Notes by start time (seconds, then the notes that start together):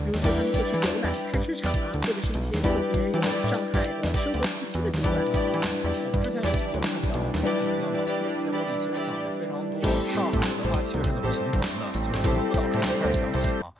Already playing: D2
0.14 D#2, snare, closed hi-hat
0.23 E2 G3 D4 E4 G4 B4 D5, kick, closed hi-hat, crash
0.54 E3 E4 G4 D5, kick, closed hi-hat
0.74 E3, closed hi-hat
0.83 E2, snare, clap, closed hi-hat
1.04 E2 E4 G4 D5
1.14 open hi-hat
1.34 G2, kick, closed hi-hat
1.44 closed hi-hat
1.63 E2 E4 G4 D5, snare
1.74 kick, closed hi-hat
1.94 D2, closed hi-hat
2.03 snare, clap, closed hi-hat
2.24 kick
2.34 B1, closed hi-hat
2.54 D#2, snare, closed hi-hat
2.63 E2 G3 D4 E4 G4 B4 D5, kick, closed hi-hat
2.94 E3, kick, closed hi-hat
3.14 E3 E4 G4 D5, closed hi-hat
3.23 A2 E4 G4 D5, snare, clap, closed hi-hat
3.44 A2
3.54 open hi-hat
3.74 G2 E4 G4 D5, kick, closed hi-hat
3.84 closed hi-hat
4.03 E2, snare
4.14 E4 G4 D5, kick, closed hi-hat
4.34 D2, closed hi-hat
4.43 snare, clap, closed hi-hat
4.74 E2, closed hi-hat
4.94 D#2, snare, closed hi-hat
5.03 E2 E3 G3 D4 E4 G4 B4 D5, kick, closed hi-hat
5.34 E3 E4 G4 D5, kick, closed hi-hat
5.54 E3, closed hi-hat
5.63 E2, snare, clap, closed hi-hat
5.84 E2 E4 G4 D5
5.94 open hi-hat
6.14 G2, kick, closed hi-hat
6.24 closed hi-hat
6.43 E2 E4 G4 D5, snare
6.54 kick, closed hi-hat
6.74 D2, closed hi-hat
6.83 snare, clap, closed hi-hat
7.04 kick
7.14 B1, closed hi-hat
7.34 D#2, snare, closed hi-hat
7.43 G3 D4 E4 G4 B4 D5
7.93 E4 G4 D5
8.04 E4 G4 D5
8.53 E4 G4 D5
8.94 E4 G4 D5
9.83 A1 G3 A3 C4 E4 G4 A4 C5, kick, closed hi-hat, crash, tambourine
10.13 A2 G4 A4 C5, closed hi-hat, tambourine
10.33 A2, kick, closed hi-hat
10.43 A1, snare, clap, closed hi-hat, tambourine
10.63 A1 G4 A4 C5
10.74 kick, closed hi-hat, tambourine
10.94 C2, closed hi-hat
11.04 kick, closed hi-hat
11.23 A1 G4 A4 C5
11.34 closed hi-hat, tambourine
11.53 G1, kick, closed hi-hat
11.63 snare, clap, closed hi-hat, tambourine
11.94 A1, closed hi-hat, tambourine
12.14 G#1, snare, closed hi-hat
12.23 A1 G3 C4 E4 G4 A4 C5, kick, closed hi-hat, tambourine
12.54 A2, kick, closed hi-hat, tambourine
12.74 A2 G4 A4 C5, closed hi-hat
12.83 D2 G4 A4 C5, snare, clap, closed hi-hat, tambourine
13.05 D2
13.14 kick, closed hi-hat, tambourine
13.34 C2 G4 A4 C5, closed hi-hat
13.44 kick, closed hi-hat